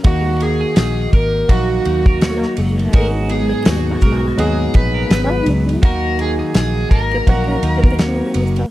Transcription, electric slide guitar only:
X:1
M:4/4
L:1/8
Q:"Swing 16ths" 1/4=83
K:Ebm
V:1 name="Electric slide guitar"
G A A B G3 z | B A G2 A c2 z | B A A B3 z2 |]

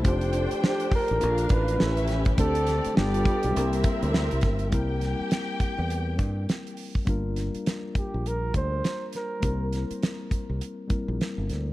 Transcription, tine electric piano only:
X:1
M:4/4
L:1/8
Q:"Swing 16ths" 1/4=102
K:Cmix
V:1 name="Tine electric piano"
[A,DFGc]4 [B,DFAd]2 [A,^CEGA=B]2 | [A,CDGc]2 [G,=B,DFA]2 [G,_B,CDEB]4 | [G,B,CEB]8 | [G,B,DFB]8 |
[G,B,CDEB]4- [G,B,CDEB] [G,B,CEB]3 |]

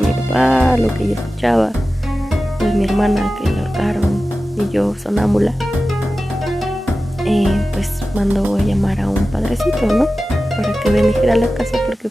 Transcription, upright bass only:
X:1
M:3/4
L:1/8
Q:1/4=105
K:none
V:1 name="Upright bass" clef=bass
C,,2 F,,, _A,,,3 | F,,,2 F,,,4 | F,,,2 F,,,4 | F,,,2 F,,,4 |
F,,,2 F,,,4 | F,,,2 F,,,4 | F,,,2 F,,,4 |]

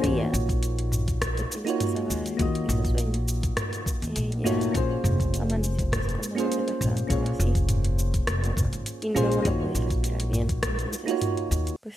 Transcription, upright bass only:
X:1
M:4/4
L:1/16
Q:"Swing 16ths" 1/4=102
K:Ebdor
V:1 name="Upright bass" clef=bass
E,, z B,,,6- B,,, z4 z E,, z | E,, z B,,,4- B,,, z4 E,, B,,,3 z | B,,, z F,,,6- F,,, z4 z B,,, z | B,,, z F,,,4- F,,, z F,,,2 F,,, A,,, z2 B,,, z |
E,, z B,,,6- B,,, z4 z E,, z |]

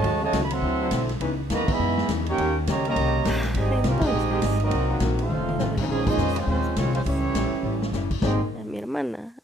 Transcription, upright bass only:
X:1
M:4/4
L:1/8
Q:"Swing" 1/4=205
K:Ab
V:1 name="Upright bass" clef=bass
E,,2 D,,2 =D,,2 _C,,2 | D,,2 E,,2 _G,,2 _F,,2 | E,,2 D,,2 C,,2 B,,,2 | A,,,2 C,, z B,,,2 A,,,2 |
C,,2 B,,,2 F,,,2 =A,,,2 | B,,,2 F,,2 E,,2 C,,2 | ^C,,2 B,,, z =A,,,2 _G,,,2 | A,,, z6 z |]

